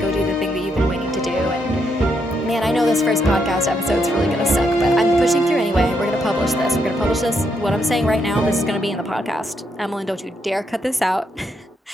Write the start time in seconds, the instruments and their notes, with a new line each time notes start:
Already playing: trombone section D#3, string section A#3 D#4 A#4 C5, french horn section D#4, violin section D#5
0.14 double bass section G#1, tuba G#1, cello section G#2, viola section A#4 C5
0.74 cello section D#2, double bass section D#2, tuba D#2, trombone section C3, french horn section C4, string section F4 D#5, viola section A#4 F5, violin section C5, taiko
1.08 taiko rim
1.38 tuba D#2, double bass section D#2, cello section D#2, viola section A#4 F5
1.69 double bass section D#2, cello section D#2, tuba D#2, viola section F4 D#5, taiko low-mid
1.99 cello section D#2, tuba D#2, double bass section D#2, trombone section A#2, french horn section A#3, violin section A#4, viola section A#4 F5, taiko
2.30 cello section D#2, double bass section D#2, tuba D#2, viola section G#4 D#5
2.62 cello section D#2, double bass section D#2, tuba D#2, trombone section D#3, french horn section D#4, viola section A#4 F5, violin section D#5
3.23 cello section C#2, double bass section C#2, tuba C#2, trombone section C#3, string section G#3 C#4 F5, french horn section C#4, violin section C#5, viola section C#5 F5, taiko
3.86 cello section C#2, double bass section C#2, tuba C#2, trombone section F3, french horn section F4, viola section C#5 F5, violin section F5
4.07 trombone section D#3, french horn section D#4, violin section D#5
4.18 cello section C#2, tuba C#2, double bass section C#2, viola section G#4 C#5, taiko low-mid
4.27 trombone section C#3, french horn section C#4, violin section C#5
4.49 cello section C#2, tuba C#2, double bass section C#2, trombone section F3, french horn section F4, viola section C#5 F5, violin section F5, taiko
4.80 cello section C#2, double bass section C#2, tuba C#2, viola section C5 D#5
5.12 cello section C#2, double bass section C#2, tuba C#2, viola section C#5 F5
5.74 cello section D#2, double bass section D#2, tuba D#2, trombone section C3, timpani D#3, string section A#3 F4 D#5, french horn section C4, viola section A#4 F5, violin section C5, taiko
5.83 timpani D#3
5.90 timpani D#3
5.98 timpani D#3
6.06 timpani D#3
6.14 timpani D#3
6.22 timpani D#3
6.29 timpani D#3
6.37 double bass section D#2, cello section D#2, tuba D#2, timpani D#3, viola section A#4 F5
6.45 timpani D#3
6.60 timpani D#3
6.67 cello section D#2, timpani D#3
6.71 double bass section D#2, tuba D#2, timpani D#3, viola section F4 D#5, taiko low-mid
6.90 timpani D#3
6.98 timpani D#3
7.02 cello section D#2, tuba D#2, double bass section D#2, trombone section A#2, timpani D#3, french horn section A#3, violin section A#4, viola section A#4 F5, taiko
7.13 timpani D#3
7.22 timpani D#3
7.29 timpani D#3
7.36 double bass section D#2, cello section D#2, tuba D#2, timpani D#3, viola section G#4 D#5, taiko low-mid
7.45 timpani D#3
7.53 timpani D#3
7.60 timpani D#3
7.68 cello section D#2, double bass section D#2, tuba D#2, timpani D#3, trombone section D#3, french horn section D#4, viola section A#4 F5, violin section D#5, taiko low-mid
7.77 timpani D#3
7.85 timpani D#3
7.93 timpani D#3
8.01 timpani D#3, taiko low
8.09 timpani D#3
8.17 timpani D#3
8.25 timpani D#3
8.34 cello section D#2, double bass section D#2, tuba D#2, timpani D#3, trombone section D#3, string section A#3 D#4 D#5 G5, french horn section D#4, viola section G4 D#5, violin section D#5, tam-tam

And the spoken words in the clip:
go do the thing that you've been waiting to do and man, I know this first podcast episode's really going to suck, but I'm pushing through anyway. We're going to publish this. We're going to publish this. What I'm saying right now, this is going to be in the podcast. Emmalyn, don't you dare cut this out.